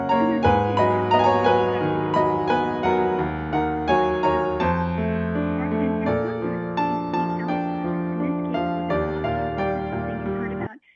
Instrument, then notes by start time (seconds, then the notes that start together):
grand piano
Already playing: F#2 C#3 A#3 C#4 A#4 D#5 F5 F#5
0.09 A#3 C#5 A#5
0.43 G#2 B4 G#5
0.77 F#3 D#5 B5
1.11 B3 D#5 A#5
1.19 G#5
1.24 C#5 A#5
1.44 F#3 B4 G#5
1.81 D#3
2.14 F#3 D#5 B5
2.48 B3 B4 G#5
2.83 F#3 A#4 F#5
3.19 D#2
3.53 D#3 A#4 F#5
3.88 F#3 C#5 G#5
4.23 D#3 C#5 A#5
4.60 F2 C5 A5
4.98 A3
5.35 D4
5.71 A3
6.06 A#2 A4 D5
6.42 F3
6.77 D4 A5
7.13 F3 A5
7.48 D4 D5 G5
7.84 F3
8.20 D4
8.54 F3 F5
8.90 D#2 G4 D5
9.24 A#2 F5
9.57 G3 D5 G5
9.92 A#2
10.26 G3
10.61 A#2